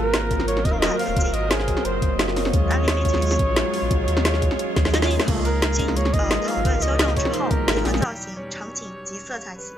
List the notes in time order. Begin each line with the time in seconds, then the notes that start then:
Already playing: G#1 F#3 A#3 C4 F4 A#4 C5
0.14 snare, closed hi-hat
0.30 F#3 A#3 C4 F4, kick, closed hi-hat
0.40 snare
0.48 C#5, closed hi-hat
0.57 snare
0.65 D#1 D#5, kick, closed hi-hat
0.72 F5
0.79 F#3 A#3 C4 F4 D#5, snare, closed hi-hat
0.90 F#3 A#3 C4 F#4
0.99 F5, open hi-hat
1.08 D#1
1.15 F#3 A#3 C4 F4, kick, closed hi-hat
1.34 G#1 D#5, closed hi-hat
1.51 G#4, snare, closed hi-hat
1.60 snare
1.67 F#3 A#3 C4 F4, kick, closed hi-hat
1.77 snare
1.85 F#1 C5, closed hi-hat
2.02 kick, closed hi-hat
2.18 F#3 A#3 C4 F4, snare, closed hi-hat
2.27 F#3 A#3 C4 F#4, snare
2.36 C#5, snare, open hi-hat
2.45 snare
2.52 D#2 F#3 G#3 C#4 F4 G#4 C#5, kick, closed hi-hat
2.71 closed hi-hat
2.88 snare, closed hi-hat
3.04 F#3 G#3 C#4 F4, kick, closed hi-hat
3.14 snare
3.22 closed hi-hat
3.31 snare
3.39 A#1, kick, closed hi-hat
3.56 F#3 G#3 C#4 F4, snare, closed hi-hat
3.65 F#3 G#3 C#4 F#4
3.74 open hi-hat
3.82 A#1
3.89 F#3 G#3 C#4 F4, kick, closed hi-hat
4.08 D#2, closed hi-hat
4.17 snare
4.25 snare, closed hi-hat
4.34 snare
4.41 F#3 G#3 C#4 F4, kick, closed hi-hat
4.51 snare
4.59 closed hi-hat
4.76 D#2, kick, snare, closed hi-hat
4.85 snare
4.93 F#3 G#3 C#4 F4, snare, closed hi-hat
5.01 F#3 G#3 C#4 F#4, snare
5.11 open hi-hat
5.20 snare
5.26 C#2 F3 G#3 A#3 D#4 F4 A#4, kick, closed hi-hat, crash
5.45 A#4, closed hi-hat
5.62 snare, closed hi-hat
5.79 G#3 A#3 D#4 F4, kick, closed hi-hat
5.88 snare
5.97 C#5, closed hi-hat
6.05 snare
6.14 G#1 D#5, kick, closed hi-hat
6.30 G#3 A#3 D#4 F4, snare, closed hi-hat
6.39 G#3 A#3 D#4 G#4
6.48 F5, open hi-hat
6.57 G#1
6.64 G#3 A#3 D#4 F4, kick, closed hi-hat
6.82 C#2 D#5, closed hi-hat
6.99 snare, closed hi-hat
7.08 snare
7.16 G#3 A#3 D#4 F4 C#5, kick, closed hi-hat
7.25 snare
7.33 C5, closed hi-hat
7.51 A#4, kick, closed hi-hat
7.67 G#1 G#3 A#3 D#4 F4, snare, closed hi-hat
7.76 G#3 A#3 D#4 G#4, snare
7.85 A#1 G#4, snare, open hi-hat
7.94 snare
8.01 G#3